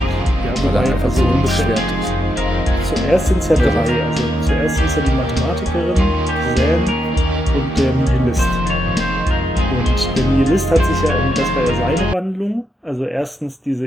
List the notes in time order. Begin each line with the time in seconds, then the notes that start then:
Already playing: F1 F2 C3 D#3 F3 G#3 C4 D#4 D#5 F5 C6
0.00 F4 G#4
0.24 F1 C4 F4, kick, closed hi-hat
0.29 D#3 G#3
0.56 F1 C4, snare, closed hi-hat
0.86 F1 D#4, closed hi-hat
1.15 F1 F2 C3 D#3 F3 G#3 C4 F4, kick, closed hi-hat
1.46 D#4 G4, closed hi-hat
1.75 F1 D#3 G#3 C4 G#4, snare, closed hi-hat
1.79 C4 F4
2.06 F1 D#4, closed hi-hat
2.35 F1 F2 C3 D#3 G#3 C4 F4 A#4, closed hi-hat
2.65 F1 G#3 C4 F4 G#4, kick, closed hi-hat
2.71 D#3
2.96 F1 C4, snare, closed hi-hat
3.26 F1 D#4, kick, closed hi-hat
3.54 D#2 D#3 A#3 A#4 G5 C#6, kick, closed hi-hat
3.60 C#4 G4
3.86 C#4 A#4, closed hi-hat
4.16 D#2 A#3, snare, closed hi-hat
4.46 D#2 C#4 G#4, kick, closed hi-hat
4.75 D#2 D#3 A#3 C#4 G4, kick, closed hi-hat
5.05 D#2 C#4 G4, kick, closed hi-hat
5.10 A#3
5.36 D#2 A#3, snare, closed hi-hat
5.66 D#2 C#4, closed hi-hat
5.95 D#2 D#3 A#3 C#4 F4 G4, kick, closed hi-hat
6.26 C#4 G4, closed hi-hat
6.55 D#2 D#3 A#3 G#4, snare, closed hi-hat
6.59 C#4
6.86 D#2 C#4 A#4, closed hi-hat
7.14 D#2 D#3 A#3, kick, closed hi-hat
7.20 C#4 G4
7.46 D#2 G4, kick, closed hi-hat
7.76 D#2 A#3, snare, closed hi-hat
8.06 D#2 C#4, kick, closed hi-hat
8.35 F1 F2 C3 D#3 F3 G#3 G#4 D#5 F5 C6, kick, closed hi-hat
8.39 F4 C5
8.66 F4, closed hi-hat
8.70 C#5
8.95 F1 D#3 G#3 C4 D#4, snare, closed hi-hat
9.00 F4 C5
9.26 F1 F4, kick, closed hi-hat
9.31 A#4
9.55 F1 F2 C3 D#3 G#3 C4 F4, kick, closed hi-hat
9.61 G#4
9.84 F1 C4 F4 C5, kick, closed hi-hat
9.88 D#3 G#3
10.16 F1 D#4, snare, closed hi-hat
10.46 F1 F4, closed hi-hat
10.75 F1 F2 C3 D#3 F3 G#3 C4 A#5, kick, closed hi-hat
10.79 F4 C5
11.06 F4 C#5, closed hi-hat
11.32 D#3 C#5, snare, closed hi-hat
11.36 F1 G#3 C4 D#4 F4 C5
11.66 F1 F4 A#4, closed hi-hat
11.95 F1 F2 C3 D#3 G#3 C4 G#4, closed hi-hat
11.99 F4